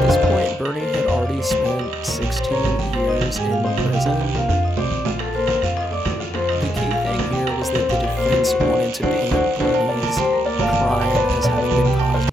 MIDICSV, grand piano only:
0, 0, Header, 1, 2, 480
1, 0, Start_track
1, 0, Key_signature, -2, "major"
1, 0, Tempo, 283420
1, 1113, Time_signature, 4, 2, 24, 8
1, 20821, End_track
2, 0, Start_track
2, 0, Title_t, "Grand piano"
2, 0, Program_c, 0, 0
2, 153, Note_on_c, 0, 72, 101
2, 158, Note_on_c, 0, 69, 93
2, 161, Note_on_c, 0, 65, 100
2, 307, Note_off_c, 0, 72, 0
2, 309, Note_off_c, 0, 69, 0
2, 311, Note_off_c, 0, 65, 0
2, 387, Note_on_c, 0, 65, 94
2, 391, Note_on_c, 0, 69, 93
2, 391, Note_on_c, 0, 72, 98
2, 543, Note_off_c, 0, 65, 0
2, 545, Note_off_c, 0, 69, 0
2, 545, Note_off_c, 0, 72, 0
2, 1352, Note_on_c, 0, 58, 64
2, 1358, Note_on_c, 0, 70, 63
2, 1747, Note_off_c, 0, 58, 0
2, 1751, Note_off_c, 0, 70, 0
2, 1830, Note_on_c, 0, 77, 60
2, 1833, Note_on_c, 0, 65, 58
2, 2227, Note_off_c, 0, 77, 0
2, 2228, Note_off_c, 0, 65, 0
2, 2314, Note_on_c, 0, 57, 68
2, 2317, Note_on_c, 0, 69, 62
2, 2710, Note_off_c, 0, 57, 0
2, 2712, Note_off_c, 0, 69, 0
2, 2795, Note_on_c, 0, 67, 67
2, 2801, Note_on_c, 0, 79, 65
2, 2994, Note_off_c, 0, 67, 0
2, 2997, Note_off_c, 0, 79, 0
2, 3040, Note_on_c, 0, 55, 60
2, 3043, Note_on_c, 0, 67, 62
2, 3434, Note_off_c, 0, 55, 0
2, 3436, Note_off_c, 0, 67, 0
2, 3523, Note_on_c, 0, 58, 64
2, 3530, Note_on_c, 0, 70, 66
2, 3719, Note_off_c, 0, 58, 0
2, 3724, Note_off_c, 0, 70, 0
2, 3774, Note_on_c, 0, 67, 66
2, 3781, Note_on_c, 0, 79, 64
2, 4163, Note_off_c, 0, 67, 0
2, 4167, Note_off_c, 0, 79, 0
2, 4245, Note_on_c, 0, 61, 67
2, 4256, Note_on_c, 0, 73, 66
2, 4639, Note_off_c, 0, 61, 0
2, 4645, Note_off_c, 0, 73, 0
2, 4720, Note_on_c, 0, 67, 64
2, 4731, Note_on_c, 0, 79, 72
2, 5116, Note_off_c, 0, 67, 0
2, 5123, Note_off_c, 0, 79, 0
2, 5202, Note_on_c, 0, 63, 65
2, 5204, Note_on_c, 0, 75, 65
2, 5598, Note_off_c, 0, 63, 0
2, 5599, Note_off_c, 0, 75, 0
2, 5686, Note_on_c, 0, 67, 62
2, 5691, Note_on_c, 0, 79, 60
2, 6081, Note_off_c, 0, 67, 0
2, 6083, Note_off_c, 0, 79, 0
2, 6166, Note_on_c, 0, 60, 70
2, 6172, Note_on_c, 0, 72, 73
2, 6561, Note_off_c, 0, 60, 0
2, 6565, Note_off_c, 0, 72, 0
2, 6643, Note_on_c, 0, 67, 70
2, 6654, Note_on_c, 0, 79, 70
2, 6842, Note_off_c, 0, 67, 0
2, 6849, Note_off_c, 0, 79, 0
2, 6894, Note_on_c, 0, 55, 65
2, 6896, Note_on_c, 0, 67, 68
2, 7286, Note_off_c, 0, 55, 0
2, 7287, Note_off_c, 0, 67, 0
2, 7373, Note_on_c, 0, 58, 60
2, 7374, Note_on_c, 0, 70, 62
2, 7569, Note_off_c, 0, 58, 0
2, 7569, Note_off_c, 0, 70, 0
2, 7599, Note_on_c, 0, 65, 66
2, 7602, Note_on_c, 0, 77, 58
2, 7997, Note_off_c, 0, 65, 0
2, 7999, Note_off_c, 0, 77, 0
2, 8076, Note_on_c, 0, 60, 70
2, 8082, Note_on_c, 0, 72, 65
2, 8476, Note_off_c, 0, 60, 0
2, 8480, Note_off_c, 0, 72, 0
2, 8570, Note_on_c, 0, 65, 64
2, 8579, Note_on_c, 0, 77, 71
2, 8964, Note_off_c, 0, 65, 0
2, 8970, Note_off_c, 0, 77, 0
2, 9062, Note_on_c, 0, 70, 66
2, 9063, Note_on_c, 0, 58, 64
2, 9452, Note_off_c, 0, 58, 0
2, 9452, Note_off_c, 0, 70, 0
2, 9539, Note_on_c, 0, 65, 64
2, 9545, Note_on_c, 0, 77, 60
2, 9930, Note_off_c, 0, 65, 0
2, 9934, Note_off_c, 0, 77, 0
2, 10009, Note_on_c, 0, 69, 69
2, 10010, Note_on_c, 0, 57, 68
2, 10404, Note_off_c, 0, 69, 0
2, 10405, Note_off_c, 0, 57, 0
2, 10499, Note_on_c, 0, 65, 64
2, 10505, Note_on_c, 0, 77, 74
2, 10694, Note_off_c, 0, 65, 0
2, 10697, Note_off_c, 0, 77, 0
2, 10743, Note_on_c, 0, 53, 67
2, 10749, Note_on_c, 0, 65, 67
2, 11133, Note_off_c, 0, 53, 0
2, 11136, Note_off_c, 0, 65, 0
2, 11212, Note_on_c, 0, 56, 62
2, 11219, Note_on_c, 0, 68, 64
2, 11409, Note_off_c, 0, 56, 0
2, 11413, Note_off_c, 0, 68, 0
2, 11449, Note_on_c, 0, 65, 65
2, 11453, Note_on_c, 0, 77, 63
2, 11844, Note_off_c, 0, 65, 0
2, 11847, Note_off_c, 0, 77, 0
2, 11947, Note_on_c, 0, 58, 71
2, 11947, Note_on_c, 0, 70, 68
2, 12334, Note_off_c, 0, 58, 0
2, 12335, Note_off_c, 0, 70, 0
2, 12414, Note_on_c, 0, 67, 76
2, 12420, Note_on_c, 0, 79, 76
2, 12807, Note_off_c, 0, 67, 0
2, 12810, Note_off_c, 0, 79, 0
2, 12897, Note_on_c, 0, 60, 72
2, 12902, Note_on_c, 0, 72, 64
2, 13289, Note_off_c, 0, 60, 0
2, 13291, Note_off_c, 0, 72, 0
2, 13369, Note_on_c, 0, 67, 69
2, 13369, Note_on_c, 0, 79, 67
2, 13764, Note_off_c, 0, 67, 0
2, 13764, Note_off_c, 0, 79, 0
2, 13851, Note_on_c, 0, 58, 72
2, 13855, Note_on_c, 0, 70, 75
2, 14245, Note_off_c, 0, 58, 0
2, 14247, Note_off_c, 0, 70, 0
2, 14327, Note_on_c, 0, 66, 70
2, 14330, Note_on_c, 0, 78, 71
2, 14526, Note_off_c, 0, 66, 0
2, 14527, Note_off_c, 0, 78, 0
2, 14568, Note_on_c, 0, 69, 90
2, 14573, Note_on_c, 0, 66, 90
2, 14575, Note_on_c, 0, 62, 89
2, 14723, Note_off_c, 0, 69, 0
2, 14726, Note_off_c, 0, 66, 0
2, 14727, Note_off_c, 0, 62, 0
2, 15279, Note_on_c, 0, 66, 86
2, 15281, Note_on_c, 0, 62, 92
2, 15282, Note_on_c, 0, 69, 85
2, 15437, Note_off_c, 0, 66, 0
2, 15438, Note_off_c, 0, 62, 0
2, 15439, Note_off_c, 0, 69, 0
2, 15766, Note_on_c, 0, 66, 89
2, 15767, Note_on_c, 0, 62, 98
2, 15773, Note_on_c, 0, 69, 84
2, 15921, Note_off_c, 0, 66, 0
2, 15922, Note_off_c, 0, 62, 0
2, 15925, Note_off_c, 0, 69, 0
2, 16249, Note_on_c, 0, 66, 87
2, 16252, Note_on_c, 0, 69, 89
2, 16253, Note_on_c, 0, 62, 102
2, 16402, Note_off_c, 0, 66, 0
2, 16404, Note_off_c, 0, 69, 0
2, 16405, Note_off_c, 0, 62, 0
2, 16731, Note_on_c, 0, 58, 75
2, 16738, Note_on_c, 0, 70, 70
2, 16740, Note_on_c, 0, 74, 70
2, 17122, Note_off_c, 0, 58, 0
2, 17126, Note_off_c, 0, 70, 0
2, 17128, Note_off_c, 0, 74, 0
2, 17213, Note_on_c, 0, 55, 77
2, 17224, Note_on_c, 0, 67, 84
2, 17227, Note_on_c, 0, 79, 76
2, 17603, Note_off_c, 0, 55, 0
2, 17610, Note_off_c, 0, 67, 0
2, 17611, Note_off_c, 0, 79, 0
2, 17697, Note_on_c, 0, 58, 73
2, 17701, Note_on_c, 0, 70, 80
2, 17707, Note_on_c, 0, 74, 79
2, 17889, Note_off_c, 0, 58, 0
2, 17891, Note_off_c, 0, 70, 0
2, 17894, Note_off_c, 0, 74, 0
2, 17947, Note_on_c, 0, 58, 69
2, 17951, Note_on_c, 0, 70, 67
2, 17952, Note_on_c, 0, 74, 75
2, 18330, Note_off_c, 0, 58, 0
2, 18333, Note_off_c, 0, 70, 0
2, 18333, Note_off_c, 0, 74, 0
2, 18420, Note_on_c, 0, 55, 75
2, 18425, Note_on_c, 0, 67, 78
2, 18432, Note_on_c, 0, 79, 77
2, 18805, Note_off_c, 0, 55, 0
2, 18808, Note_off_c, 0, 67, 0
2, 18812, Note_off_c, 0, 79, 0
2, 18892, Note_on_c, 0, 59, 68
2, 18898, Note_on_c, 0, 71, 75
2, 18901, Note_on_c, 0, 74, 71
2, 19280, Note_off_c, 0, 59, 0
2, 19283, Note_off_c, 0, 71, 0
2, 19285, Note_off_c, 0, 74, 0
2, 19370, Note_on_c, 0, 71, 69
2, 19374, Note_on_c, 0, 59, 77
2, 19379, Note_on_c, 0, 74, 72
2, 19562, Note_off_c, 0, 71, 0
2, 19564, Note_off_c, 0, 59, 0
2, 19567, Note_off_c, 0, 74, 0
2, 19603, Note_on_c, 0, 59, 73
2, 19603, Note_on_c, 0, 71, 78
2, 19605, Note_on_c, 0, 74, 79
2, 19993, Note_off_c, 0, 71, 0
2, 19994, Note_off_c, 0, 59, 0
2, 19995, Note_off_c, 0, 74, 0
2, 20076, Note_on_c, 0, 55, 88
2, 20077, Note_on_c, 0, 67, 86
2, 20088, Note_on_c, 0, 79, 94
2, 20468, Note_off_c, 0, 55, 0
2, 20469, Note_off_c, 0, 67, 0
2, 20476, Note_off_c, 0, 79, 0
2, 20558, Note_on_c, 0, 58, 82
2, 20562, Note_on_c, 0, 70, 81
2, 20565, Note_on_c, 0, 72, 82
2, 20821, Note_off_c, 0, 58, 0
2, 20821, Note_off_c, 0, 70, 0
2, 20821, Note_off_c, 0, 72, 0
2, 20821, End_track
0, 0, End_of_file